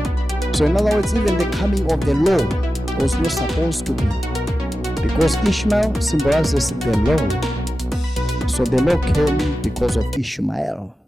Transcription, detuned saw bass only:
Already playing: B1
0.29 B1
0.67 B1
1.03 F#1
1.28 B1
1.65 B1
1.90 B1
2.26 B1
2.63 B1
3.00 F#1
3.24 B1
3.61 B1
3.86 B1
4.23 B1
4.60 B1
4.97 F#1
5.21 B1
5.58 B1
5.83 B1
6.20 B1
6.57 B1
6.93 F#1
7.18 B1
7.55 B1
7.80 B1
8.16 B1
8.53 B1
8.90 F#1
9.15 B1
9.52 B1
9.76 B1
10.13 B1

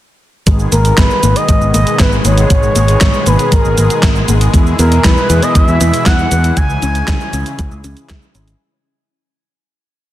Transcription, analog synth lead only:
0.72 A#4
0.98 B4
1.36 D#5
1.74 D#5
2.00 B4
2.25 C#5
3.27 B4
3.52 A#4
4.79 A#4
5.04 B4
5.42 D#5
5.55 E5
6.06 F#5
6.56 G#5

